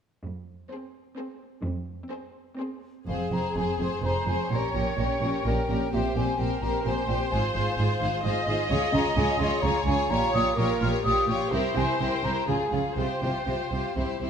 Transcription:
0.23 cello section F2
0.70 viola section C4, violin section G#4 C5
1.18 viola section C4, violin section G#4 C5
1.64 cello section F2
2.10 viola section C4, violin section G#4 C5
2.58 viola section C4, violin section G#4 C5
3.07 double bass section F1, cello section F2, violin section C4 G#4 C5, viola section G#4, flute F5
3.31 double bass section F1, cello section F2, violin section C4 G#4 C5, flute A#5
3.55 double bass section F1, cello section F2, violin section C4 G#4 C5, flute G#5
3.79 double bass section F1, cello section F2, violin section C4 G#4 C5, flute C6
4.03 double bass section F1, cello section F2, violin section C4 G#4 C5, viola section C5, flute A#5
4.26 double bass section F1, cello section F2, violin section C4 G#4 C5, flute G#5
4.50 double bass section A#1, cello section A#2, violin section C#4 G4 A#4, viola section C#5, flute A#5
4.74 double bass section A#1, cello section A#2, violin section C#4 G4 A#4, flute G5
4.97 double bass section A#1, cello section A#2, violin section C#4 G4 A#4, flute G5
5.21 double bass section A#1, cello section A#2, violin section C#4 G4 A#4
5.44 double bass section A#1, cello section A#2, violin section C#4 G4 A#4, viola section A#4
5.67 double bass section A#1, cello section A#2, violin section C#4 G4 A#4
5.91 double bass section A#1, cello section A#2, violin section C4 G4 C5, viola section G4, flute E5
6.14 double bass section A#1, cello section A#2, violin section C4 G4 C5, flute G#5
6.37 double bass section A#1, cello section A#2, violin section C4 G4 C5, viola section A#4, flute G5
6.60 double bass section A#1, cello section A#2, violin section C4 G4 C5, flute A#5
6.84 double bass section A#1, cello section A#2, violin section C4 G4 C5, viola section C5, flute G#5
7.06 double bass section A#1, cello section A#2, violin section C4 G4 C5, flute G5
7.30 double bass section G#1, cello section G#2, violin section F4 G#4 C5, flute G#5
7.54 double bass section G#1, cello section G#2, violin section F4 G#4 C5, flute F5
7.76 double bass section G#1, cello section G#2, violin section F4 G#4 C5, flute F5
8.00 double bass section G#1, cello section G#2, violin section F4 G#4 C5
8.24 double bass section G#1, cello section G#2, violin section F4 G#4 C5, viola section D#5
8.47 double bass section G#1, cello section G#2, violin section F4 G#4 C5
8.69 double bass section C#2, cello section C#3, violin section F4 G#4 C#5, flute F5
8.93 double bass section C#2, cello section C#3, violin section F4 G#4 C#5, flute A#5
9.16 double bass section C#2, cello section C#3, violin section F4 G#4 C#5, flute G#5
9.39 double bass section C#2, cello section C#3, violin section F4 G#4 C#5, flute C6
9.62 double bass section C#2, cello section C#3, violin section F4 G#4 C#5, viola section C#5, flute A#5
9.85 double bass section C#2, cello section C#3, violin section F4 G#4, flute G#5
9.89 violin section C#5
10.09 double bass section A#1, cello section A#2, violin section F4 G4 C#5, viola section C#5, flute A#5
10.33 double bass section A#1, cello section A#2, violin section F4 G4 C#5, flute D#6
10.57 double bass section A#1, cello section A#2, violin section F4 G4 C#5, viola section A#4, flute C#6
10.81 double bass section A#1, cello section A#2, violin section F4 G4 C#5, flute F6
11.04 double bass section A#1, cello section A#2, violin section F4 G4 C#5, viola section G4, flute D#6
11.28 double bass section A#1, cello section A#2, violin section F4 G4 C#5, flute C#6
11.51 double bass section C2, cello section C3, violin section E4 G4 A#4, viola section C5, flute E5
11.75 double bass section C2, cello section C3, violin section E4 G4 A#4, flute G#5
11.99 double bass section C2, cello section C3, violin section E4 G4 A#4, flute G5
12.23 double bass section C2, cello section C3, violin section E4 G4 A#4, flute A#5
12.48 double bass section C#2, cello section C#3, violin section F4 G#4, viola section G#4, flute G#5
12.72 double bass section C#2, cello section C#3, violin section F4 G#4, flute F5
12.97 double bass section C2, cello section C3, violin section F4 G4 C5, viola section C5, flute G5
13.22 double bass section C2, cello section C3, violin section F4 G4 C5
13.47 double bass section C2, cello section C3, violin section F4 G4 C5
13.72 double bass section C2, cello section C3, violin section F4 G4 C5
13.97 double bass section C2, cello section C3, violin section E4 G4 C5
14.21 double bass section C2, cello section C3, violin section E4 G4 C5

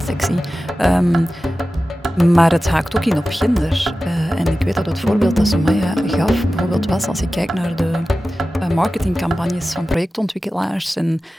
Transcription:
Already playing: talking drum C#3
0.08 cowbell, djembe tone
0.23 bombo rim, djembe slap, high conga, djembe tone, low conga, djembe bass
0.38 cowbell, djembe slap
0.53 high conga
0.68 bombo rim, cowbell, djembe slap
0.84 bombo low, cowbell, djembe tone, djembe bass, low conga
0.99 djembe slap, high conga
1.14 bombo rim, high conga
1.29 bombo rim, djembe slap, high conga
1.44 cowbell, djembe tone, high conga, low conga, djembe bass
1.59 bombo rim, cowbell, djembe tone
1.74 bombo low, high conga
1.90 cowbell
2.04 bombo rim, djembe slap, djembe tone, high conga, djembe bass, low conga
2.20 cowbell, djembe slap
2.35 high conga, djembe tone
2.51 bombo rim, cowbell, djembe tone
2.65 bombo low, cowbell, djembe tone, low conga, djembe bass
2.96 bombo rim, cowbell, high conga, djembe tone
3.11 djembe slap
3.26 cowbell, djembe slap, djembe tone, high conga, djembe bass, low conga
3.41 bombo rim, cowbell, djembe slap, high conga, djembe tone
3.56 bombo low, djembe slap, high conga
3.71 cowbell, djembe slap, djembe bass
3.86 bombo rim, djembe slap, djembe tone, djembe bass, low conga
4.01 cowbell, djembe slap, djembe tone
4.17 high conga
4.31 bombo rim, djembe tone
4.46 bombo low, cowbell, djembe slap, djembe tone, djembe bass, low conga
4.61 djembe slap, high conga, djembe bass
4.76 bombo rim, cowbell, djembe tone, high conga
4.91 bombo rim, djembe slap, djembe tone, high conga
5.03 talking drum G#3 A#3, cowbell, djembe tone, high conga, djembe bass, low conga
5.21 talking drum A#3, cowbell, djembe tone
5.37 talking drum G#3, bombo low, djembe slap, high conga
5.52 talking drum C#4, cowbell, djembe bass
5.68 talking drum D#4, bombo rim, djembe slap, djembe tone, high conga, low conga, djembe bass
5.82 cowbell, djembe slap, djembe tone
5.97 talking drum C#4, high conga
6.09 talking drum D#4, djembe tone
6.13 talking drum C#4, bombo rim, cowbell
6.28 talking drum A#3, bombo low, cowbell, djembe slap, djembe tone, low conga, djembe bass
6.43 djembe slap, high conga, djembe bass
6.59 bombo rim, cowbell, djembe tone, high conga
6.68 talking drum A#3
6.73 talking drum G#3, bombo rim, djembe slap, djembe tone, high conga
6.89 cowbell, djembe tone, high conga, djembe bass, low conga
7.04 bombo rim, cowbell
7.19 bombo low, high conga
7.33 cowbell
7.49 bombo rim, djembe slap, high conga, djembe tone, low conga
7.64 cowbell, djembe slap
7.79 djembe tone, high conga
7.94 bombo rim, cowbell
8.10 bombo low, cowbell, djembe slap, djembe tone, djembe bass, low conga
8.25 djembe tone, high conga
8.40 bombo rim, cowbell, djembe tone, high conga
8.55 bombo rim, djembe slap, djembe tone
8.70 cowbell, djembe tone, high conga, djembe bass
8.85 bombo rim, cowbell, djembe slap
9.00 bombo low, djembe tone, high conga
9.15 cowbell, djembe tone
9.31 bombo rim, djembe slap, djembe tone, high conga, djembe bass, low conga
9.46 cowbell, djembe slap
9.61 high conga
9.76 bombo rim, cowbell
9.91 bombo low, cowbell, djembe slap, djembe tone, djembe bass

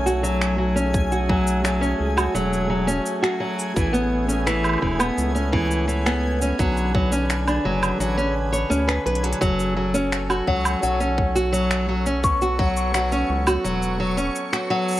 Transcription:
Already playing: analog synth bass B1, harmonium F#3 A3 C#4, synth texture G#4 G#5
0.06 nylon-string guitar F#4, shaker
0.23 nylon-string guitar F#3, shaker
0.41 finger snap, shaker
0.58 nylon-string guitar F#3
0.76 nylon-string guitar C#4, shaker
0.94 kick, shaker
1.12 nylon-string guitar F#4, shaker
1.29 nylon-string guitar F#3, kick
1.47 shaker
1.64 nylon-string guitar F#3, finger snap, shaker
1.81 nylon-string guitar C#4, shaker
2.00 analog synth bass C#2
2.17 nylon-string guitar F#4, low woodblock, shaker
2.34 analog synth bass E1, nylon-string guitar F#3, shaker
2.53 shaker
2.70 nylon-string guitar F#3
2.87 nylon-string guitar C#4, shaker
3.06 shaker
3.22 nylon-string guitar F#4, finger snap, shaker
3.40 nylon-string guitar F#3
3.59 shaker
3.76 analog synth bass A1, nylon-string guitar E3, harmonium B3 C#4, kick, shaker
3.93 nylon-string guitar B3, shaker
4.28 nylon-string guitar C#4, shaker
4.46 nylon-string guitar E3, finger snap, shaker
4.64 low woodblock, shaker
4.69 low woodblock
4.73 low woodblock
4.78 nylon-string guitar E3, low woodblock
4.82 analog synth bass E1, kick, low woodblock
4.87 low woodblock
4.91 low woodblock
4.95 nylon-string guitar B3, low woodblock
5.00 low woodblock, shaker
5.18 analog synth bass C#2, shaker
5.35 nylon-string guitar C#4, shaker
5.52 nylon-string guitar E3, kick
5.71 shaker
5.88 nylon-string guitar E3, shaker
6.06 nylon-string guitar B3, finger snap, shaker
6.42 nylon-string guitar C#4, shaker
6.59 analog synth bass B1, harmonium D3 B4, nylon-string guitar F#3, kick, shaker
6.77 shaker
6.95 nylon-string guitar F#3, kick
7.12 nylon-string guitar C#4, shaker
7.30 finger snap, shaker
7.48 nylon-string guitar D4, low woodblock, shaker
7.65 analog synth bass F#1, nylon-string guitar F#3
7.83 low woodblock, shaker
7.99 analog synth bass A1, nylon-string guitar F#3, shaker
8.18 nylon-string guitar C#4, shaker
8.52 nylon-string guitar C#5, shaker
8.70 analog synth bass D2, nylon-string guitar C#4, shaker
8.87 nylon-string guitar B4, finger snap, shaker
9.06 analog synth bass B1, nylon-string guitar B4, closed hi-hat
9.15 closed hi-hat
9.23 nylon-string guitar F#3, closed hi-hat
9.33 closed hi-hat
9.41 analog synth bass F#1, nylon-string guitar F#3, harmonium F#3 A4, synth texture C#5 C#6, kick, shaker
9.60 shaker
9.77 nylon-string guitar F#3
9.94 nylon-string guitar C#4, shaker
10.12 finger snap, shaker
10.30 nylon-string guitar F#4, low woodblock, shaker
10.47 analog synth bass C#2, nylon-string guitar F#3, music box F#5, kick
10.65 low woodblock, shaker
10.83 analog synth bass B1, nylon-string guitar F#3, music box F#5, shaker
11.00 nylon-string guitar C#4, shaker
11.18 kick
11.36 nylon-string guitar F#4, shaker
11.53 nylon-string guitar F#3, shaker
11.71 finger snap, shaker
11.89 nylon-string guitar F#3
12.06 nylon-string guitar C#4, shaker
12.23 harmonium B3, music box C#6, kick, shaker
12.42 nylon-string guitar F#4, shaker
12.59 nylon-string guitar F#3, music box F#5, kick
12.77 shaker
12.94 nylon-string guitar F#3, music box F#5, finger snap, shaker
13.12 nylon-string guitar C#4, shaker
13.29 analog synth bass C#2
13.47 nylon-string guitar F#4, low woodblock, shaker
13.64 analog synth bass E1, nylon-string guitar F#3, shaker
13.83 shaker
14.00 nylon-string guitar F#3
14.17 nylon-string guitar C#4, shaker
14.36 shaker
14.53 nylon-string guitar F#4, finger snap, shaker
14.70 nylon-string guitar F#3, music box F#5
14.88 shaker
14.91 shaker
14.93 shaker
14.95 shaker

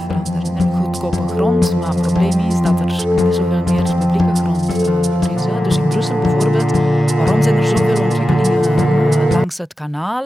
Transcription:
Already playing: cello F2, harp A#3 C4 E4
0.10 low conga
0.26 harp F3, shaker
0.45 harp C4, shaker
0.60 harp F3, low conga, shaker
0.79 harp F4
0.94 harp F3, shaker
1.13 low conga, shaker
1.28 harp A4, shaker
1.47 harp F3
1.62 low conga, shaker
1.82 shaker
1.86 shaker
1.92 shaker
1.96 harp F3, shaker
2.03 shaker
2.08 shaker
2.16 harp C4, low conga
2.30 harp F3, shaker
2.49 harp F4, shaker
2.64 harp F3, low conga, shaker
2.98 harp A4, shaker
3.17 harp F3, low conga, shaker
3.34 shaker
3.66 harp F3, low conga, shaker
3.78 low conga
3.85 harp C4, low conga, shaker
4.00 harp F3, shaker
4.19 harp F4, low conga
4.34 harp F3, shaker
4.55 shaker
4.59 shaker
4.63 shaker
4.66 harp A4, low conga, shaker
4.70 shaker
4.75 shaker
4.79 shaker
4.84 harp F3, shaker
5.04 shaker
5.22 low conga, shaker
5.36 cello A#2, harp D3, shaker
5.55 harp A#3
5.71 harp D3, low conga, shaker
5.90 harp D4, shaker
6.05 harp D3, shaker
6.25 low conga
6.39 harp F4, shaker
6.58 harp D3, shaker
6.74 low conga, shaker
7.07 harp D3, shaker
7.26 harp A#3, low conga, shaker
7.41 harp D3, shaker
7.60 harp D4
7.75 harp D3, low conga, shaker
7.96 shaker
8.09 harp F4, shaker
8.28 harp D3, low conga
8.45 shaker
8.63 shaker
8.77 harp D3, low conga, shaker
8.96 harp A#3
9.11 harp D3, shaker
9.30 harp D4, low conga, shaker

